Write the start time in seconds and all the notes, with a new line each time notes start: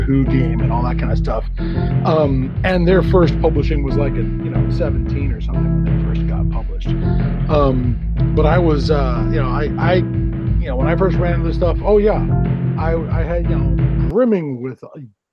Already playing: A1
0.24 C3 E3 A3 E4, open hi-hat
0.59 snare, open hi-hat
0.77 snare
0.92 open hi-hat
1.09 kick
1.24 F1, open hi-hat
1.57 C3 F3 A3 E4, snare, open hi-hat
1.75 C3 F3 A3 F4, kick
1.90 snare, open hi-hat
2.09 snare
2.23 kick, open hi-hat
2.42 snare
2.56 A1, kick, open hi-hat
2.74 closed hi-hat
2.89 C3 E3 A3 E4, snare, open hi-hat
3.07 kick
3.22 snare, open hi-hat
3.41 snare
3.55 kick, open hi-hat
3.88 E1 B2 F#3 G#3 E4, open hi-hat
4.07 snare
4.21 open hi-hat
4.40 snare
4.54 G#1 B2 F#3 G#3 E4, snare, open hi-hat
4.87 C#2, kick, open hi-hat
5.06 snare
5.20 A1, kick, open hi-hat
5.53 C3 E3 A3 E4, open hi-hat
5.86 snare, open hi-hat
6.05 snare
6.19 open hi-hat
6.37 kick
6.52 F1, open hi-hat
6.85 C3 F3 A3 E4, snare, open hi-hat
7.02 C3 F3 A3 F4, kick
7.19 snare, open hi-hat
7.37 snare
7.51 F1, kick, open hi-hat
7.70 snare
7.84 A1, kick, open hi-hat
8.02 closed hi-hat
8.16 C3 E3 A3, snare, open hi-hat
8.20 E4
8.34 kick
8.50 snare, open hi-hat
8.68 snare
8.82 kick, open hi-hat
9.15 E1 B2 F#3 G#3 E4, open hi-hat
9.34 snare
9.48 open hi-hat
9.66 B1, snare
9.81 B2 F#3 G#3 E4, snare, open hi-hat
10.14 kick, open hi-hat
10.33 snare
10.47 A1, kick, open hi-hat
10.79 C3 E3 A3 E4, open hi-hat
11.13 snare, open hi-hat
11.32 snare
11.46 open hi-hat
11.63 kick
11.79 F1, open hi-hat
12.12 C3 F3 A3 E4, snare, open hi-hat
12.29 C3 F3 A3 F4, kick
12.44 snare, open hi-hat
12.63 snare
12.78 kick, open hi-hat
12.97 snare
13.11 A1, kick, open hi-hat
13.29 closed hi-hat
13.43 C3 E3 A3 E4, snare, open hi-hat
13.62 kick
13.78 snare, open hi-hat
13.97 snare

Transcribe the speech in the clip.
Who game and all that kind of stuff. Um, and their first publishing was like at, you know, 17 or something when they first got published. Um, but I was, uh, you know, I, I, you know, when I first ran into this stuff, oh yeah, I, I had, you know, brimming with